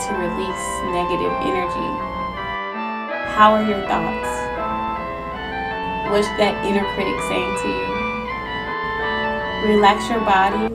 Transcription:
0.00 0.12 F#2 medium
0.00 0.13 B4 medium
0.00 0.16 G5 medium
0.07 3.04 C4 soft
0.07 3.05 E4 soft
0.07 3.05 C5 medium
0.11 0.45 A2 medium
0.11 0.49 A2 medium
0.11 2.35 C5 medium
0.11 0.51 A5 medium
0.49 0.83 G2 medium
0.49 0.89 G2 medium
0.49 0.90 B5 medium
0.86 1.20 E2 medium
0.86 1.24 E2 medium
0.86 1.25 A5 medium
1.24 1.58 F#2 medium
1.24 1.60 F#2 medium
1.24 1.65 G5 medium
1.61 1.98 E2 medium
1.61 1.95 E2 medium
1.61 2.00 A5 medium
1.98 2.35 F#2 medium
1.98 2.32 F#2 medium
1.98 2.39 C6 loud
2.35 2.75 G2 medium
2.35 2.70 G2 medium
2.35 3.12 D5 medium
2.35 2.74 B5 loud
2.74 3.10 A2 medium
2.74 3.07 A2 medium
2.74 3.10 A5 loud
3.08 3.47 B2 medium
3.08 4.54 D4 soft
3.08 4.55 E4 medium
3.08 4.55 E5 medium
3.08 3.87 E5 medium
3.08 3.49 G#5 medium
3.12 3.45 B2 medium
3.48 3.84 C3 medium
3.48 3.82 C3 medium
3.48 3.85 F#5 medium
3.84 4.22 A2 medium
3.84 4.20 A2 medium
3.84 4.60 B4 medium
3.84 4.24 E5 medium
4.22 4.56 B2 medium
4.22 4.59 B2 medium
4.22 4.59 G#5 medium
4.55 6.02 C4 medium
4.55 6.02 E4 medium
4.55 6.03 E5 medium
4.59 4.93 A2 medium
4.59 4.96 A2 medium
4.59 5.37 C5 medium
4.59 4.97 A5 medium
4.96 5.36 E2 medium
4.96 5.30 E2 medium
4.96 5.33 E5 medium
5.34 5.71 C2 medium
5.34 6.07 A4 medium
5.34 5.53 F#5 medium
5.52 5.72 G5 medium
5.71 6.04 F#2 medium
5.71 6.08 F#2 medium
5.71 6.07 A5 loud
6.04 8.98 A3 medium
6.04 8.99 E4 medium
6.04 6.83 A4 medium
6.04 9.00 E5 medium
6.04 6.27 C6 loud
6.09 6.47 C2 medium
6.26 6.46 B5 loud
6.44 6.78 D2 medium
6.44 6.83 D2 medium
6.44 6.81 A5 loud
6.81 7.15 E2 medium
6.81 7.21 E2 medium
6.81 8.31 B4 medium
6.81 7.00 B5 loud
7.00 7.19 C6 medium
7.18 7.52 F#2 medium
7.18 7.55 F#2 medium
7.18 7.56 D6 medium
7.54 7.89 E2 medium
7.54 7.92 E2 medium
7.54 7.91 E6 loud
7.91 8.26 D2 medium
7.91 8.30 D2 medium
7.91 8.27 D6 loud
8.27 8.69 C2 medium
8.27 9.78 A4 medium
8.27 8.47 C6 loud
8.48 8.66 B5 loud
8.66 9.01 E2 medium
8.66 9.07 E2 medium
8.66 9.03 C6 loud
8.99 10.47 A3 medium
8.99 10.47 F#4 medium
8.99 10.48 D5 medium
9.03 9.38 D2 medium
9.03 9.42 D2 medium
9.03 9.25 B5 loud
9.24 9.39 A5 loud
9.40 9.75 F#2 medium
9.40 9.79 F#2 medium
9.40 9.80 B5 loud
9.77 10.12 A2 medium
9.77 10.18 A2 medium
9.77 10.54 F#4 medium
9.77 9.97 C6 loud
9.97 10.15 B5 medium
10.15 10.49 F#2 medium
10.15 10.53 F#2 medium
10.15 10.52 A5 loud
10.48 10.68 E4 medium
10.48 10.68 G4 medium
10.48 10.68 B4 medium
10.52 10.68 E2 medium
10.52 10.68 E4 medium
10.52 10.68 G5 loud

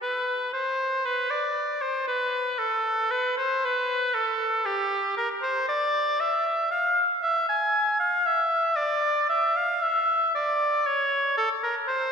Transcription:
0.03 0.51 B4 medium
0.54 1.07 C5 medium
1.05 1.32 B4 medium
1.30 1.83 D5 medium
1.82 2.07 C5 medium
2.07 2.60 B4 medium
2.59 3.13 A4 medium
3.11 3.37 B4 loud
3.37 3.66 C5 medium
3.65 4.16 B4 loud
4.14 4.67 A4 medium
4.66 5.17 G4 medium
5.17 5.29 A#4 medium
5.42 5.67 C5 medium
5.69 6.22 D5 loud
6.20 6.70 E5 loud
6.71 7.03 F5 loud
7.23 7.46 E5 loud
7.49 7.99 G#5 medium
8.00 8.27 F5 loud
8.26 8.78 E5 loud
8.76 9.28 D5 loud
9.29 9.58 E5 loud
9.56 9.84 F5 loud
9.82 10.34 E5 loud
10.35 10.88 D5 loud
10.86 11.37 C#5 loud
11.38 11.49 A4 medium
11.63 11.75 A#4 medium
11.88 12.11 C5 medium

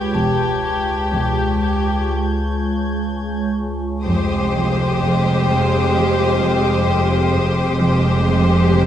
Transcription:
0.00 0.14 G4 soft
0.00 0.60 B4 soft
0.00 0.59 B5 soft
0.00 3.54 G6 soft
0.00 3.54 G#6 soft
0.13 0.99 E1 soft
0.13 4.02 C#2 soft
0.13 0.99 E2 soft
0.13 0.63 G4 soft
0.13 2.08 A5 soft
0.65 1.13 G4 soft
1.13 1.99 E1 soft
1.13 1.98 E2 soft
1.13 1.62 G4 soft
1.63 2.11 G4 soft
4.05 7.76 F1 soft
4.05 4.35 F2 soft
4.05 7.76 F2 soft
4.05 7.76 F2 medium
4.05 7.76 G#3 soft
4.05 7.76 G4 soft
4.05 7.76 C5 soft
4.05 8.86 C6 soft
4.05 8.86 D6 soft
4.05 8.86 D#6 soft
4.54 4.82 F3 soft
5.01 5.29 F2 soft
5.48 5.76 F2 soft
5.48 8.23 G5 soft
5.94 6.22 F3 soft
6.40 6.68 F2 soft
6.87 7.15 F2 soft
7.34 7.62 F2 soft
7.79 8.86 F1 soft
7.79 8.08 F2 soft
7.79 8.86 F2 soft
7.79 8.86 G#3 soft
7.79 8.86 G4 soft
7.79 8.86 C5 soft
8.25 8.53 F3 soft
8.73 8.86 F2 soft

